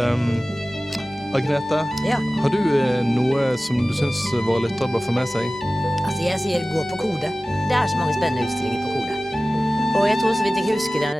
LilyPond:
<<
  \new Staff \with { instrumentName = "Violin" } { \time 4/4 \key g \major \tempo 4 = 65 e''4 g''8 a''8 b''8 a''8 g''8 b''8 | d'''8 b''8 g''8 b''8 a''8 g''8 fis''8 g''8 | a''4 g''4 a''4. b''8 | }
  \new Staff \with { instrumentName = "Grand piano" } { \time 4/4 \key g \major g,,16 a'16 g16 d'16 g16 d'16 a'16 d'16 d,16 a'16 g16 d'16 g16 d'16 a'16 d'16 | g,,16 b'16 g16 fis'16 g16 fis'16 b'16 fis'16 g,,16 b'16 g16 fis'16 g16 fis'16 b'16 fis'16 | g,,16 a'16 b16 g'16 b16 g'16 a'16 g'16 d,16 a'16 b16 g'16 b16 g'16 a'16 g'16 | }
>>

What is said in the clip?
Um, Agnete, Ja. har du eh, noe som du syns våre lyttere bør få med seg? Altså, jeg sier gå på Kode. Det er så mange spennende utstillinger på Kode. Og jeg tror, så vidt jeg husker det,